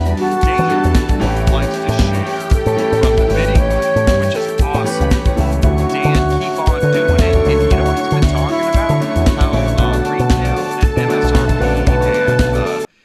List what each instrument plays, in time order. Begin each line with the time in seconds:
Already playing: picked electric bass E2, grand piano E3 G3 B3 D4 F#4 G4, string section B4 B5
0.05 clean electric guitar G3 D4 F#4, closed hi-hat, shaker
0.17 clean electric guitar G3 D4 F#4, alto flute F#4, string section A4 A5, open hi-hat
0.32 muted clean electric guitar stroke, closed hi-hat, shaker
0.41 muted picked electric bass stroke, kick, closed hi-hat, shaker
0.58 picked electric bass E3, muted clean electric guitar stroke, closed hi-hat, shaker
0.68 grand piano E3 G3 B3 D4 A4, clean electric guitar G3 D4 F#4, closed hi-hat
0.84 picked electric bass E2, muted clean electric guitar stroke, closed hi-hat, shaker
0.95 muted clean electric guitar stroke, kick, snare, shaker
1.09 clean electric guitar G3 D4 F#4, kick, closed hi-hat, shaker
1.20 picked electric bass A1, grand piano E3 G3 A3 C#4 G4, clean electric guitar E4 G4 E5, string section G4 G5, snare, open hi-hat
1.36 muted clean electric guitar stroke, closed hi-hat, shaker
1.47 alto flute G4, muted clean electric guitar stroke, kick, closed hi-hat, shaker
1.62 clean electric guitar E4 G4 C#5, closed hi-hat, shaker
1.74 clean electric guitar E4 G4 C#5, closed hi-hat
1.88 picked electric bass A2, muted clean electric guitar stroke, closed hi-hat, shaker
1.99 picked electric bass G2, muted clean electric guitar stroke, kick, snare, shaker
2.14 clean electric guitar E4 G4 C#5, closed hi-hat, shaker
2.25 clean electric guitar E4 G4 C#5, open hi-hat
2.40 muted clean electric guitar stroke, closed hi-hat, shaker
2.50 muted picked electric bass stroke, muted clean electric guitar stroke, kick, closed hi-hat, shaker
2.54 alto flute A4
2.66 picked electric bass A2, clean electric guitar E4 G4 C#5, closed hi-hat, shaker
2.76 grand piano E3 G3 A3 C#4 G4, clean electric guitar E4 G4 C#5, closed hi-hat
2.92 picked electric bass A2, muted clean electric guitar stroke, closed hi-hat, shaker
3.03 picked electric bass A1, muted clean electric guitar stroke, kick, snare, shaker
3.17 clean electric guitar E4 G4 E5, kick, closed hi-hat, shaker
3.28 picked electric bass G#1, grand piano E3 G3 A3 C#4 G4, clean electric guitar E4 G4 C#5, open hi-hat
3.33 alto flute B4
3.44 muted clean electric guitar stroke, closed hi-hat, shaker
3.55 picked electric bass A1, grand piano E3 G3 A3 C#4 G4, alto flute C#5, muted clean electric guitar stroke, kick, closed hi-hat, shaker
3.70 clean electric guitar E4 G4 C#5, closed hi-hat, shaker
3.82 clean electric guitar E4 G4 C#5, closed hi-hat, shaker
3.96 picked electric bass A2, muted clean electric guitar stroke, closed hi-hat, shaker
4.07 picked electric bass G2, muted clean electric guitar stroke, kick, snare, shaker
4.22 clean electric guitar E4 G4 C#5, closed hi-hat, shaker
4.34 clean electric guitar E4 G4 C#5, alto flute A4, open hi-hat, shaker
4.48 muted clean electric guitar stroke, closed hi-hat, shaker
4.58 alto flute G4, muted picked electric bass stroke, muted clean electric guitar stroke, kick, closed hi-hat, shaker
4.74 picked electric bass A2, clean electric guitar E4 G4 C#5, closed hi-hat, shaker
4.84 grand piano E3 G3 A3 C#4 G4, string section B4 B5, muted clean electric guitar stroke, closed hi-hat, shaker
4.99 picked electric bass C#2, muted clean electric guitar stroke, closed hi-hat, shaker
5.11 muted clean electric guitar stroke, kick, snare, shaker
5.25 clean electric guitar E4 G4 C#5, kick, closed hi-hat, shaker
5.37 picked electric bass C#2, grand piano E3 G3 A3 C#4 G4, clean electric guitar E4 G4 E5, open hi-hat, shaker
5.51 muted clean electric guitar stroke, closed hi-hat, shaker
5.62 picked electric bass D2, grand piano D3 F#3 A3 C#4 E4, alto flute F#4, string section C#5 C#6, muted clean electric guitar stroke, kick, closed hi-hat, shaker
5.78 clean electric guitar E4 F#4 C#5, closed hi-hat, shaker
5.90 clean electric guitar E4 F#4 C#5, closed hi-hat
6.03 picked electric bass D3, closed hi-hat, shaker
6.15 picked electric bass D2, muted clean electric guitar stroke, kick, snare, shaker
6.28 clean electric guitar E4 F#4 C#5, closed hi-hat, shaker
6.41 clean electric guitar E4 F#4 C#5, open hi-hat
6.56 muted clean electric guitar stroke, closed hi-hat, shaker
6.66 alto flute B4, muted picked electric bass stroke, muted clean electric guitar stroke, kick, closed hi-hat, shaker
6.81 picked electric bass D3, clean electric guitar E4 F#4 C#5, closed hi-hat, shaker
6.92 grand piano D3 F#3 A3 C#4 E4, clean electric guitar E4 F#4 C#5, closed hi-hat
7.08 picked electric bass E2, muted clean electric guitar stroke, closed hi-hat, shaker
7.18 picked electric bass E2, alto flute A4, muted clean electric guitar stroke, kick, snare, shaker
7.33 clean electric guitar E4 F#4 D5, kick, closed hi-hat, shaker
7.45 picked electric bass C#2, grand piano D3 F#3 A3 C#4 E4, clean electric guitar E4 F#4 C#5, open hi-hat
7.60 muted clean electric guitar stroke, closed hi-hat, shaker
7.70 picked electric bass D2, grand piano D3 F#3 A3 C#4 E4, alto flute F#4, muted clean electric guitar stroke, kick, closed hi-hat, shaker
7.86 clean electric guitar E4 F#4 C#5, closed hi-hat, shaker
7.97 clean electric guitar E4 F#4 C#5, closed hi-hat
8.11 picked electric bass D3, muted clean electric guitar stroke, closed hi-hat, shaker
8.22 picked electric bass D2, muted clean electric guitar stroke, kick, snare, shaker
8.37 clean electric guitar E4 F#4 C#5, closed hi-hat, shaker
8.49 clean electric guitar E4 F#4 C#5, alto flute E4, open hi-hat
8.63 muted clean electric guitar stroke, closed hi-hat, shaker
8.73 muted picked electric bass stroke, muted clean electric guitar stroke, kick, closed hi-hat, shaker
8.89 picked electric bass D3, clean electric guitar E4 F#4 C#5, closed hi-hat, shaker
9.00 grand piano D3 F#3 A3 C#4 E4, clean electric guitar E4 F#4 C#5, closed hi-hat
9.16 picked electric bass E2, muted clean electric guitar stroke, closed hi-hat, shaker
9.26 muted clean electric guitar stroke, kick, snare, shaker
9.40 clean electric guitar E4 F#4 C#5, kick, closed hi-hat, shaker
9.52 picked electric bass A#1, grand piano D3 F#3 A3 C#4 E4, clean electric guitar E4 F#4 D5, open hi-hat
9.67 muted clean electric guitar stroke, closed hi-hat, shaker
9.77 picked electric bass B1, grand piano D3 F#3 A3 B3 F#4, alto flute F#4, string section A4 A5, muted clean electric guitar stroke, kick, closed hi-hat, shaker
9.92 clean electric guitar F#4 A4 D5, closed hi-hat, shaker
10.05 clean electric guitar F#4 A4 D5, closed hi-hat
10.19 picked electric bass B2, muted clean electric guitar stroke, closed hi-hat, shaker
10.30 picked electric bass B1, muted clean electric guitar stroke, kick, snare, shaker
10.44 clean electric guitar F#4 A4 D5, closed hi-hat, shaker
10.56 clean electric guitar F#4 A4 D5, open hi-hat
10.71 muted clean electric guitar stroke, closed hi-hat, shaker
10.81 alto flute A4, muted clean electric guitar stroke, muted picked electric bass stroke, kick, closed hi-hat, shaker
10.96 picked electric bass B2, clean electric guitar F#4 A4 D5, closed hi-hat, shaker
11.08 grand piano D3 F#3 A3 B3 F#4, clean electric guitar F#4 A4 D5, closed hi-hat
11.23 picked electric bass B1, muted clean electric guitar stroke, closed hi-hat, shaker
11.34 picked electric bass B1, muted clean electric guitar stroke, kick, snare, shaker
11.48 clean electric guitar F#4 A4 E5, kick, closed hi-hat, shaker
11.60 picked electric bass A#1, grand piano D3 F#3 A3 B3 F#4, clean electric guitar F#4 A4 D5, alto flute B4, open hi-hat
11.76 muted clean electric guitar stroke, closed hi-hat, shaker
11.85 picked electric bass B1, grand piano D3 F#3 A3 B3 F#4, alto flute B4, muted clean electric guitar stroke, kick, closed hi-hat, shaker
12.01 clean electric guitar F#4 A4 D5, closed hi-hat, shaker
12.13 clean electric guitar F#4 A4 D5, closed hi-hat
12.28 picked electric bass B2, muted clean electric guitar stroke, closed hi-hat, shaker
12.39 picked electric bass B1, muted clean electric guitar stroke, kick, snare, shaker
12.53 clean electric guitar F#4 A4 D5, closed hi-hat, shaker
12.64 clean electric guitar F#4 A4 D5, alto flute A4, open hi-hat
12.79 muted clean electric guitar stroke, closed hi-hat, shaker